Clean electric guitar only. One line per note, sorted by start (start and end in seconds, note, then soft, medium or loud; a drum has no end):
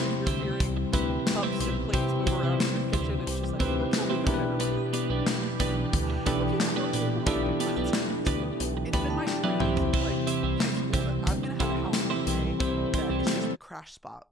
0.10 muted clean electric guitar stroke soft
0.26 0.47 C4 medium
0.26 0.43 E4 medium
0.26 0.42 G4 medium
0.26 0.42 C5 medium
0.43 muted clean electric guitar stroke soft
0.60 muted clean electric guitar stroke soft
0.77 muted clean electric guitar stroke soft
0.93 1.14 C4 medium
0.93 1.09 E4 medium
0.93 1.09 G4 medium
0.93 1.09 C5 medium
1.10 muted clean electric guitar stroke soft
1.27 muted clean electric guitar stroke soft
1.43 1.59 C4 medium
1.43 1.59 E4 medium
1.43 1.59 G4 medium
1.43 1.60 C5 medium
1.60 1.76 C4 medium
1.60 1.76 E4 medium
1.60 1.76 G4 medium
1.60 1.75 C5 medium
1.77 muted clean electric guitar stroke soft
1.93 2.14 C4 medium
1.93 2.10 E4 medium
1.93 2.09 G4 medium
1.93 2.09 C5 medium
2.10 muted clean electric guitar stroke soft
2.26 2.43 C4 medium
2.26 2.43 E4 medium
2.26 2.42 G4 medium
2.26 2.42 C5 medium
2.43 2.60 C4 soft
2.43 2.60 E4 medium
2.43 2.60 G4 medium
2.43 2.59 C5 medium
2.77 muted clean electric guitar stroke soft
2.93 3.14 C4 medium
2.93 3.10 E4 medium
2.93 3.10 G4 medium
2.93 3.09 C5 medium
3.10 muted clean electric guitar stroke soft
3.27 muted clean electric guitar stroke soft
3.44 muted clean electric guitar stroke soft
3.60 3.81 C4 medium
3.60 3.76 E4 medium
3.60 3.76 G4 medium
3.60 3.75 C5 medium
3.77 muted clean electric guitar stroke medium
3.93 muted clean electric guitar stroke soft
4.10 4.26 C4 medium
4.10 4.26 E4 medium
4.10 4.26 G4 medium
4.10 4.27 C5 medium
4.26 4.43 B3 medium
4.26 4.43 D4 medium
4.26 4.42 G4 medium
4.26 4.42 B4 medium
4.43 muted clean electric guitar stroke soft
4.60 4.81 B3 medium
4.60 4.76 D4 medium
4.60 4.76 G4 medium
4.60 4.75 B4 medium
4.76 muted clean electric guitar stroke soft
4.93 5.09 B3 medium
4.93 5.10 D4 medium
4.93 5.09 G4 medium
4.93 5.09 B4 medium
5.10 5.27 B3 soft
5.10 5.27 D4 medium
5.10 5.26 G4 medium
5.10 5.26 B4 medium
5.43 muted clean electric guitar stroke soft
5.60 5.81 B3 medium
5.60 5.76 D4 medium
5.60 5.76 G4 medium
5.60 5.75 B4 medium
5.76 muted clean electric guitar stroke soft
5.93 muted clean electric guitar stroke soft
6.10 muted clean electric guitar stroke soft
6.26 6.47 B3 medium
6.26 6.43 D4 medium
6.26 6.43 G4 medium
6.26 6.42 B4 medium
6.43 muted clean electric guitar stroke soft
6.60 muted clean electric guitar stroke soft
6.76 6.92 B3 medium
6.76 6.92 D4 medium
6.76 6.93 G4 medium
6.76 6.93 B4 medium
6.93 7.09 B3 medium
6.93 7.10 D4 medium
6.93 7.09 G4 medium
6.93 7.09 B4 medium
7.10 muted clean electric guitar stroke soft
7.26 7.47 B3 medium
7.26 7.43 D4 medium
7.26 7.43 G4 medium
7.26 7.42 B4 medium
7.43 muted clean electric guitar stroke soft
7.60 7.76 B3 medium
7.60 7.76 D4 medium
7.60 7.76 G4 medium
7.60 7.75 B4 medium
7.76 7.93 B3 soft
7.76 7.93 D4 soft
7.76 7.93 G4 medium
7.76 7.93 B4 medium
8.10 muted clean electric guitar stroke soft
8.26 8.47 B3 medium
8.26 8.43 D4 medium
8.26 8.43 G4 medium
8.26 8.42 B4 medium
8.43 muted clean electric guitar stroke soft
8.60 muted clean electric guitar stroke soft
8.77 muted clean electric guitar stroke soft
8.93 9.14 B3 medium
8.93 9.10 D4 medium
8.93 9.10 G4 medium
8.93 9.09 B4 medium
9.10 muted clean electric guitar stroke soft
9.27 muted clean electric guitar stroke soft
9.44 9.60 B3 medium
9.44 9.60 D4 medium
9.44 9.60 G4 medium
9.44 9.61 B4 medium
9.60 9.77 C4 medium
9.60 9.77 E4 medium
9.60 9.76 G4 medium
9.60 9.76 C5 medium
9.77 muted clean electric guitar stroke soft
9.93 10.14 C4 medium
9.93 10.10 E4 medium
9.93 10.09 G4 medium
9.93 10.09 C5 medium
10.10 muted clean electric guitar stroke soft
10.27 10.43 C4 medium
10.27 10.43 E4 medium
10.27 10.42 G4 medium
10.27 10.42 C5 medium
10.43 10.60 C4 soft
10.43 10.60 E4 soft
10.43 10.60 G4 medium
10.43 10.59 C5 medium
10.77 muted clean electric guitar stroke soft
10.93 11.14 C4 medium
10.93 11.10 E4 medium
10.93 11.09 G4 medium
10.93 11.09 C5 medium
11.10 muted clean electric guitar stroke soft
11.27 muted clean electric guitar stroke soft
11.43 muted clean electric guitar stroke soft
11.60 11.81 C4 medium
11.60 11.76 E4 medium
11.60 11.76 G4 medium
11.60 11.76 C5 medium
11.77 muted clean electric guitar stroke soft
11.93 muted clean electric guitar stroke soft
12.10 12.26 C4 medium
12.10 12.26 E4 medium
12.10 12.27 G4 medium
12.10 12.27 C5 medium
12.27 12.43 C4 medium
12.27 12.43 E4 medium
12.27 12.43 G4 medium
12.27 12.42 C5 medium
12.44 muted clean electric guitar stroke soft
12.60 12.81 C4 medium
12.60 12.76 E4 medium
12.60 12.76 G4 medium
12.60 12.76 C5 medium
12.77 muted clean electric guitar stroke soft
12.94 13.10 C4 medium
12.94 13.10 E4 medium
12.94 13.10 G4 medium
12.94 13.09 C5 medium
13.10 13.27 C4 soft
13.10 13.27 E4 medium
13.10 13.27 G4 medium
13.10 13.26 C5 medium
13.44 muted clean electric guitar stroke soft